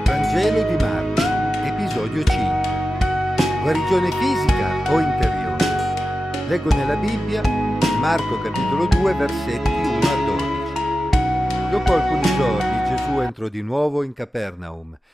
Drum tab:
RD |xxxxxx|xxxxxx|xxxxxx|xxxxxx|
SD |---o--|---o--|---o--|---o--|
BD |o-o---|o-o---|o-o---|o-o---|

RD |xxxxxx|xxxxxx|
SD |---o--|---o--|
BD |o-o---|o-o---|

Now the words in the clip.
Vangelo di Marco, episodio 5. Guarigione fisica o interiore? Leggo nella Bibbia in Marco capitolo 2 versetti 1 a 12. Dopo alcuni giorni Gesù entrò di nuovo in Capernaum